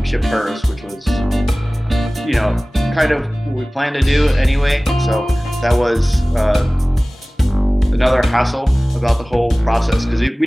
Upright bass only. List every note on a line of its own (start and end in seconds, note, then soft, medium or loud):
0.00 0.20 F1 medium
1.07 1.47 G1 medium
1.49 2.12 A1 medium
2.34 2.57 A#1 loud
2.76 2.99 C2 medium
3.01 3.17 A#1 medium
3.18 3.58 A1 medium
4.02 4.65 F1 loud
4.70 4.86 A1 loud
4.87 5.10 C2 medium
5.30 5.69 A1 medium
5.96 6.12 F1 medium
6.14 6.53 E1 medium
6.55 6.95 F1 medium
7.40 8.03 G1 loud
8.08 8.24 A#1 medium
8.25 8.48 A#1 medium
8.67 9.06 C2 medium
9.33 9.50 A#1 medium
9.51 9.91 A1 medium
9.93 10.27 A#1 loud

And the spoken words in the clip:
we shipped hers, which was, you know, kind of what we plan to do anyway. So that was uh, another hassle about the whole process because we